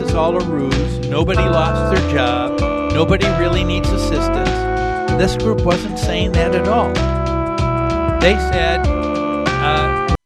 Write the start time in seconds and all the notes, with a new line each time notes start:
0.00 B3
0.07 G1 G3 D4 F4, kick, closed hi-hat, high conga, maracas
0.12 A4
0.18 B4
0.28 maracas
0.40 D2, closed hi-hat, maracas
0.59 high conga, maracas
0.71 B1, snare, closed hi-hat, maracas
0.90 high conga, maracas
1.03 closed hi-hat, low conga, maracas
1.21 kick, maracas
1.31 C2 D4 D#4 B4, kick, closed hi-hat, maracas
1.36 A3 C5
1.41 E4
1.53 closed hi-hat, maracas
1.65 closed hi-hat, high conga, maracas
1.84 maracas
1.96 E2 D4, snare, closed hi-hat, low conga, maracas
2.15 maracas
2.27 closed hi-hat, low conga, maracas
2.46 muted upright bass stroke, maracas
2.58 D2 D4, kick, closed hi-hat, high conga, maracas
2.78 maracas
2.90 G2, closed hi-hat, maracas
3.08 kick, high conga, maracas
3.21 F1 E4, snare, closed hi-hat, maracas
3.39 high conga, maracas
3.52 D4, kick, closed hi-hat, low conga, maracas
3.70 maracas
3.81 F#1 A3 E4 F#4, kick, closed hi-hat, maracas
3.87 C5
4.02 closed hi-hat, maracas
4.15 E4, closed hi-hat, high conga, maracas
4.33 F#4, maracas
4.45 A1, snare, closed hi-hat, low conga, maracas
4.64 maracas
4.77 open hi-hat, low conga, maracas
4.96 muted upright bass stroke, maracas
5.06 B1 A3 D#4 F#4, kick, closed hi-hat, high conga, maracas
5.11 B4
5.27 maracas
5.40 A1, closed hi-hat, maracas
5.58 kick, closed hi-hat, high conga, maracas
5.71 F#1, snare, closed hi-hat, maracas
5.89 B4 F#5, high conga, maracas
6.02 A4 D#5, kick, snare, closed hi-hat, low conga, maracas
6.21 F#4 B4, kick, maracas
6.31 E2 G3 E4 F#4, kick, closed hi-hat, maracas
6.36 B3 D5
6.52 closed hi-hat, maracas
6.65 closed hi-hat, high conga, maracas
6.83 maracas
6.95 C2 E4, snare, closed hi-hat, low conga, maracas
7.15 maracas
7.26 closed hi-hat, low conga, maracas
7.46 muted upright bass stroke, maracas
7.58 B1 E4, kick, closed hi-hat, high conga, maracas
7.77 maracas
7.90 D2, closed hi-hat, maracas
8.08 kick, high conga, maracas
8.21 C#2 F#4, snare, closed hi-hat, maracas
8.40 high conga, maracas
8.53 kick, closed hi-hat, low conga, maracas
8.71 maracas
8.81 D2 A3 D4 F4, kick, closed hi-hat, maracas
8.87 C5
9.02 closed hi-hat, maracas
9.14 closed hi-hat, high conga, maracas
9.33 maracas
9.46 C2 G4, snare, closed hi-hat, low conga, maracas
9.64 maracas
9.77 closed hi-hat, low conga, maracas
9.96 muted upright bass stroke, maracas
10.07 C#2 F3 C#4 D#4 G4, kick, closed hi-hat, high conga, maracas
10.12 B4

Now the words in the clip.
is all a ruse. Nobody lost their job. Nobody really needs assistance. This group wasn't saying that at all. They said, uh,